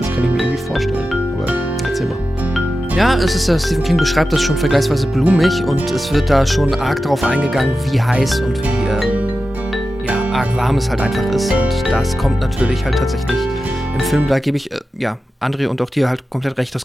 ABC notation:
X:1
M:4/4
L:1/16
Q:"Swing 16ths" 1/4=84
K:F
V:1 name="Marimba"
F2 A2 G2 F2 F2 G4 F2- | F2 A2 G2 F2 F2 G4 F2- | F2 A2 G2 F2 F2 A4 G2- | G2 B4 A2 G6 A2 |
c2 A6 A2 G4 A2 |]
V:2 name="Upright piano"
z16 | z16 | z16 | z16 |
[G,FA]4- [G,FA] z3 [G,FA]4- [G,FA] z3 |]
V:3 name="Steel-string acoustic guitar"
[F,A,CFG]2 [A,CFG]3 [CFG]3 [F,A,CFG]2 [A,CFG]3 [F,A,CFG]3 | [F,A,CFG]2 [A,CFG]3 [CFG]3 [F,A,CFG]2 [A,CFG]3 [F,A,CFG]3 | [F,B,DB]2 [F,B,D]3 [B,DB]3 [F,B,DB]2 [F,B,D]3 [F,B,DB]3 | [G,,D,G,B,GA]2 [G,B,G]3 [G,B,GA]3 [G,,D,G,B,GA]2 [G,B,GA]3 [G,,D,G,B,GA]3 |
[F,CGA]2 [F,CGA]4 [F,CGA]4 [F,CGA]2 [F,CGA]2 [F,CGA]2 |]
V:4 name="Upright bass" clef=bass
F,,,2 F,,,2 G,,,2 G,,,2 C,,2 A,,,2 F,,,2 G,,,2 | F,,,8- F,,,2 A,,,4 G,,,2 | F,,,2 F,,,2 G,,,2 F,,,2 F,,2 D,,2 B,,,2 C,,2 | G,,,8- G,,,2 B,,,4 G,,,2 |
F,,,2 F,,,2 G,,,2 G,,,2 C,,2 A,,,2 F,,,2 G,,,2 |]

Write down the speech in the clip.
Das kann ich mir irgendwie vorstellen. Aber erzähl mal. Ja, es ist ja, Stephen King beschreibt das schon vergleichsweise blumig und es wird da schon arg darauf eingegangen, wie heiß und wie ähm, ja, arg warm es halt einfach ist. Und das kommt natürlich halt tatsächlich im Film, da gebe ich, äh, ja, André und auch dir halt komplett recht, das